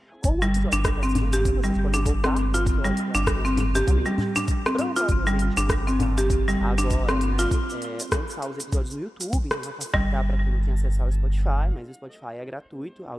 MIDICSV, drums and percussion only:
0, 0, Header, 1, 3, 480
1, 0, Start_track
1, 0, Tempo, 606061
1, 191, Time_signature, 4, 2, 24, 8
1, 10374, End_track
2, 0, Start_track
2, 0, Title_t, "Djembe"
2, 334, Note_on_c, 9, 62, 51
2, 414, Note_off_c, 9, 62, 0
2, 913, Note_on_c, 9, 62, 36
2, 914, Note_on_c, 9, 64, 91
2, 920, Note_on_c, 9, 63, 34
2, 993, Note_off_c, 9, 62, 0
2, 993, Note_off_c, 9, 64, 0
2, 999, Note_off_c, 9, 63, 0
2, 1053, Note_on_c, 9, 63, 74
2, 1132, Note_off_c, 9, 63, 0
2, 2019, Note_on_c, 9, 63, 35
2, 2098, Note_off_c, 9, 63, 0
2, 2255, Note_on_c, 9, 62, 51
2, 2334, Note_off_c, 9, 62, 0
2, 2829, Note_on_c, 9, 63, 41
2, 2830, Note_on_c, 9, 62, 32
2, 2832, Note_on_c, 9, 64, 80
2, 2908, Note_off_c, 9, 63, 0
2, 2909, Note_off_c, 9, 62, 0
2, 2911, Note_off_c, 9, 64, 0
2, 2975, Note_on_c, 9, 63, 87
2, 3055, Note_off_c, 9, 63, 0
2, 3311, Note_on_c, 9, 64, 89
2, 3390, Note_off_c, 9, 64, 0
2, 3457, Note_on_c, 9, 63, 77
2, 3537, Note_off_c, 9, 63, 0
2, 3788, Note_on_c, 9, 63, 53
2, 3868, Note_off_c, 9, 63, 0
2, 4174, Note_on_c, 9, 62, 47
2, 4253, Note_off_c, 9, 62, 0
2, 4750, Note_on_c, 9, 64, 94
2, 4751, Note_on_c, 9, 63, 35
2, 4754, Note_on_c, 9, 62, 36
2, 4829, Note_off_c, 9, 64, 0
2, 4831, Note_off_c, 9, 63, 0
2, 4833, Note_off_c, 9, 62, 0
2, 4894, Note_on_c, 9, 63, 77
2, 4974, Note_off_c, 9, 63, 0
2, 5856, Note_on_c, 9, 63, 35
2, 5936, Note_off_c, 9, 63, 0
2, 10374, End_track
3, 0, Start_track
3, 0, Title_t, "Drums"
3, 190, Note_on_c, 9, 46, 53
3, 191, Note_on_c, 9, 36, 95
3, 191, Note_on_c, 9, 82, 53
3, 270, Note_off_c, 9, 36, 0
3, 270, Note_off_c, 9, 46, 0
3, 270, Note_off_c, 9, 82, 0
3, 332, Note_on_c, 9, 82, 30
3, 412, Note_off_c, 9, 82, 0
3, 430, Note_on_c, 9, 46, 33
3, 509, Note_off_c, 9, 46, 0
3, 572, Note_on_c, 9, 46, 45
3, 573, Note_on_c, 9, 82, 63
3, 652, Note_off_c, 9, 46, 0
3, 652, Note_off_c, 9, 82, 0
3, 670, Note_on_c, 9, 36, 100
3, 671, Note_on_c, 9, 37, 76
3, 671, Note_on_c, 9, 46, 55
3, 671, Note_on_c, 9, 82, 57
3, 749, Note_off_c, 9, 36, 0
3, 750, Note_off_c, 9, 37, 0
3, 750, Note_off_c, 9, 46, 0
3, 751, Note_off_c, 9, 82, 0
3, 813, Note_on_c, 9, 82, 31
3, 892, Note_off_c, 9, 82, 0
3, 912, Note_on_c, 9, 46, 30
3, 991, Note_off_c, 9, 46, 0
3, 1053, Note_on_c, 9, 46, 43
3, 1053, Note_on_c, 9, 82, 65
3, 1132, Note_off_c, 9, 46, 0
3, 1132, Note_off_c, 9, 82, 0
3, 1150, Note_on_c, 9, 36, 103
3, 1152, Note_on_c, 9, 46, 53
3, 1152, Note_on_c, 9, 82, 49
3, 1229, Note_off_c, 9, 36, 0
3, 1231, Note_off_c, 9, 46, 0
3, 1231, Note_off_c, 9, 82, 0
3, 1295, Note_on_c, 9, 82, 32
3, 1374, Note_off_c, 9, 82, 0
3, 1535, Note_on_c, 9, 46, 48
3, 1535, Note_on_c, 9, 82, 67
3, 1614, Note_off_c, 9, 46, 0
3, 1614, Note_off_c, 9, 82, 0
3, 1630, Note_on_c, 9, 36, 98
3, 1632, Note_on_c, 9, 46, 54
3, 1632, Note_on_c, 9, 82, 50
3, 1709, Note_off_c, 9, 36, 0
3, 1711, Note_off_c, 9, 46, 0
3, 1711, Note_off_c, 9, 82, 0
3, 1774, Note_on_c, 9, 37, 77
3, 1774, Note_on_c, 9, 82, 30
3, 1853, Note_off_c, 9, 37, 0
3, 1853, Note_off_c, 9, 82, 0
3, 1873, Note_on_c, 9, 46, 41
3, 1952, Note_off_c, 9, 46, 0
3, 2015, Note_on_c, 9, 46, 52
3, 2015, Note_on_c, 9, 82, 64
3, 2094, Note_off_c, 9, 46, 0
3, 2095, Note_off_c, 9, 82, 0
3, 2110, Note_on_c, 9, 36, 106
3, 2113, Note_on_c, 9, 46, 53
3, 2113, Note_on_c, 9, 82, 51
3, 2189, Note_off_c, 9, 36, 0
3, 2192, Note_off_c, 9, 46, 0
3, 2192, Note_off_c, 9, 82, 0
3, 2254, Note_on_c, 9, 82, 32
3, 2334, Note_off_c, 9, 82, 0
3, 2352, Note_on_c, 9, 46, 33
3, 2431, Note_off_c, 9, 46, 0
3, 2493, Note_on_c, 9, 46, 43
3, 2494, Note_on_c, 9, 82, 67
3, 2573, Note_off_c, 9, 46, 0
3, 2573, Note_off_c, 9, 82, 0
3, 2589, Note_on_c, 9, 36, 99
3, 2591, Note_on_c, 9, 37, 85
3, 2591, Note_on_c, 9, 46, 59
3, 2591, Note_on_c, 9, 82, 60
3, 2668, Note_off_c, 9, 36, 0
3, 2670, Note_off_c, 9, 37, 0
3, 2670, Note_off_c, 9, 46, 0
3, 2670, Note_off_c, 9, 82, 0
3, 2734, Note_on_c, 9, 82, 32
3, 2813, Note_off_c, 9, 82, 0
3, 2831, Note_on_c, 9, 46, 32
3, 2910, Note_off_c, 9, 46, 0
3, 2972, Note_on_c, 9, 46, 44
3, 2973, Note_on_c, 9, 82, 70
3, 3052, Note_off_c, 9, 46, 0
3, 3052, Note_off_c, 9, 82, 0
3, 3069, Note_on_c, 9, 36, 104
3, 3071, Note_on_c, 9, 46, 50
3, 3071, Note_on_c, 9, 82, 55
3, 3148, Note_off_c, 9, 36, 0
3, 3150, Note_off_c, 9, 46, 0
3, 3150, Note_off_c, 9, 82, 0
3, 3212, Note_on_c, 9, 82, 33
3, 3292, Note_off_c, 9, 82, 0
3, 3453, Note_on_c, 9, 46, 43
3, 3453, Note_on_c, 9, 82, 68
3, 3532, Note_off_c, 9, 46, 0
3, 3532, Note_off_c, 9, 82, 0
3, 3549, Note_on_c, 9, 36, 101
3, 3549, Note_on_c, 9, 46, 52
3, 3549, Note_on_c, 9, 82, 52
3, 3628, Note_off_c, 9, 36, 0
3, 3628, Note_off_c, 9, 46, 0
3, 3628, Note_off_c, 9, 82, 0
3, 3692, Note_on_c, 9, 37, 78
3, 3692, Note_on_c, 9, 82, 32
3, 3771, Note_off_c, 9, 37, 0
3, 3771, Note_off_c, 9, 82, 0
3, 3790, Note_on_c, 9, 46, 43
3, 3869, Note_off_c, 9, 46, 0
3, 3933, Note_on_c, 9, 46, 51
3, 3933, Note_on_c, 9, 82, 62
3, 4012, Note_off_c, 9, 46, 0
3, 4012, Note_off_c, 9, 82, 0
3, 4029, Note_on_c, 9, 36, 111
3, 4029, Note_on_c, 9, 46, 52
3, 4029, Note_on_c, 9, 82, 56
3, 4108, Note_off_c, 9, 36, 0
3, 4108, Note_off_c, 9, 46, 0
3, 4108, Note_off_c, 9, 82, 0
3, 4172, Note_on_c, 9, 82, 34
3, 4251, Note_off_c, 9, 82, 0
3, 4270, Note_on_c, 9, 46, 31
3, 4349, Note_off_c, 9, 46, 0
3, 4413, Note_on_c, 9, 46, 42
3, 4413, Note_on_c, 9, 82, 74
3, 4492, Note_off_c, 9, 46, 0
3, 4492, Note_off_c, 9, 82, 0
3, 4509, Note_on_c, 9, 36, 102
3, 4512, Note_on_c, 9, 37, 82
3, 4512, Note_on_c, 9, 46, 56
3, 4512, Note_on_c, 9, 82, 61
3, 4589, Note_off_c, 9, 36, 0
3, 4591, Note_off_c, 9, 37, 0
3, 4591, Note_off_c, 9, 46, 0
3, 4591, Note_off_c, 9, 82, 0
3, 4654, Note_on_c, 9, 82, 33
3, 4733, Note_off_c, 9, 82, 0
3, 4751, Note_on_c, 9, 46, 29
3, 4831, Note_off_c, 9, 46, 0
3, 4894, Note_on_c, 9, 46, 43
3, 4894, Note_on_c, 9, 82, 69
3, 4973, Note_off_c, 9, 46, 0
3, 4973, Note_off_c, 9, 82, 0
3, 4990, Note_on_c, 9, 36, 111
3, 4992, Note_on_c, 9, 46, 51
3, 4992, Note_on_c, 9, 82, 56
3, 5069, Note_off_c, 9, 36, 0
3, 5071, Note_off_c, 9, 46, 0
3, 5071, Note_off_c, 9, 82, 0
3, 5134, Note_on_c, 9, 82, 34
3, 5213, Note_off_c, 9, 82, 0
3, 5373, Note_on_c, 9, 46, 45
3, 5373, Note_on_c, 9, 82, 72
3, 5452, Note_off_c, 9, 46, 0
3, 5452, Note_off_c, 9, 82, 0
3, 5470, Note_on_c, 9, 36, 97
3, 5470, Note_on_c, 9, 46, 49
3, 5471, Note_on_c, 9, 82, 56
3, 5549, Note_off_c, 9, 36, 0
3, 5550, Note_off_c, 9, 46, 0
3, 5550, Note_off_c, 9, 82, 0
3, 5612, Note_on_c, 9, 37, 78
3, 5612, Note_on_c, 9, 82, 33
3, 5691, Note_off_c, 9, 37, 0
3, 5692, Note_off_c, 9, 82, 0
3, 5711, Note_on_c, 9, 46, 44
3, 5790, Note_off_c, 9, 46, 0
3, 5853, Note_on_c, 9, 46, 50
3, 5853, Note_on_c, 9, 82, 73
3, 5932, Note_off_c, 9, 46, 0
3, 5933, Note_off_c, 9, 82, 0
3, 5950, Note_on_c, 9, 36, 114
3, 5953, Note_on_c, 9, 46, 52
3, 5953, Note_on_c, 9, 82, 54
3, 6029, Note_off_c, 9, 36, 0
3, 6032, Note_off_c, 9, 46, 0
3, 6032, Note_off_c, 9, 82, 0
3, 6096, Note_on_c, 9, 82, 32
3, 6175, Note_off_c, 9, 82, 0
3, 6192, Note_on_c, 9, 46, 29
3, 6271, Note_off_c, 9, 46, 0
3, 6335, Note_on_c, 9, 46, 44
3, 6335, Note_on_c, 9, 82, 71
3, 6414, Note_off_c, 9, 46, 0
3, 6414, Note_off_c, 9, 82, 0
3, 6430, Note_on_c, 9, 36, 98
3, 6431, Note_on_c, 9, 37, 82
3, 6431, Note_on_c, 9, 46, 54
3, 6431, Note_on_c, 9, 82, 61
3, 6509, Note_off_c, 9, 36, 0
3, 6510, Note_off_c, 9, 37, 0
3, 6510, Note_off_c, 9, 46, 0
3, 6510, Note_off_c, 9, 82, 0
3, 6572, Note_on_c, 9, 82, 34
3, 6652, Note_off_c, 9, 82, 0
3, 6671, Note_on_c, 9, 46, 29
3, 6750, Note_off_c, 9, 46, 0
3, 6812, Note_on_c, 9, 46, 42
3, 6812, Note_on_c, 9, 82, 69
3, 6892, Note_off_c, 9, 46, 0
3, 6892, Note_off_c, 9, 82, 0
3, 6910, Note_on_c, 9, 36, 113
3, 6911, Note_on_c, 9, 46, 49
3, 6911, Note_on_c, 9, 82, 55
3, 6989, Note_off_c, 9, 36, 0
3, 6990, Note_off_c, 9, 46, 0
3, 6990, Note_off_c, 9, 82, 0
3, 7052, Note_on_c, 9, 82, 34
3, 7132, Note_off_c, 9, 82, 0
3, 7293, Note_on_c, 9, 46, 44
3, 7293, Note_on_c, 9, 82, 70
3, 7372, Note_off_c, 9, 46, 0
3, 7372, Note_off_c, 9, 82, 0
3, 7389, Note_on_c, 9, 46, 51
3, 7389, Note_on_c, 9, 82, 55
3, 7390, Note_on_c, 9, 36, 95
3, 7468, Note_off_c, 9, 46, 0
3, 7468, Note_off_c, 9, 82, 0
3, 7469, Note_off_c, 9, 36, 0
3, 7532, Note_on_c, 9, 37, 79
3, 7532, Note_on_c, 9, 82, 33
3, 7611, Note_off_c, 9, 37, 0
3, 7611, Note_off_c, 9, 82, 0
3, 7629, Note_on_c, 9, 46, 42
3, 7709, Note_off_c, 9, 46, 0
3, 7771, Note_on_c, 9, 46, 49
3, 7771, Note_on_c, 9, 82, 73
3, 7850, Note_off_c, 9, 46, 0
3, 7850, Note_off_c, 9, 82, 0
3, 7869, Note_on_c, 9, 38, 104
3, 7870, Note_on_c, 9, 36, 101
3, 7948, Note_off_c, 9, 38, 0
3, 7949, Note_off_c, 9, 36, 0
3, 10374, End_track
0, 0, End_of_file